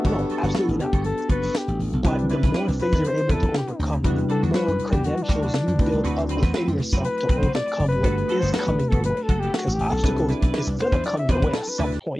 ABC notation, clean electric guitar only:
X:1
M:4/4
L:1/16
Q:"Swing 16ths" 1/4=120
K:G
V:1 name="Clean electric guitar"
[B,FA]2 [B,FA] [B,FA] [B,FA]2 z [B,FA] z2 [B,FA] [B,FA] z4 | [DEB]2 [DEB] [DEB] [DEB]2 z [DEB] z2 [DEB] [DEB] z4 | [G,DF]2 [G,DF] [G,DF] [G,DF]2 z [G,DF] z2 [G,DF] [G,DF] z4 | [CFB]2 [CFB] [CFB] [CFB]2 z [CFB] z2 [CFB] [CFB] z4 |
[B,FA]2 [B,FA] [B,FA] [B,FA]2 z [B,FA] z2 [B,FA] [B,FA] z4 | [DEB]2 [DEB] [DEB] [DEB]2 z [DEB] z2 [DEB] [DEB] z2 [DEB]2 |]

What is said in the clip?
No, absolutely not. But the more things you're able to overcome, the more credentials you build up within yourself to overcome what is coming your way. Because obstacles is gonna come your way at some point.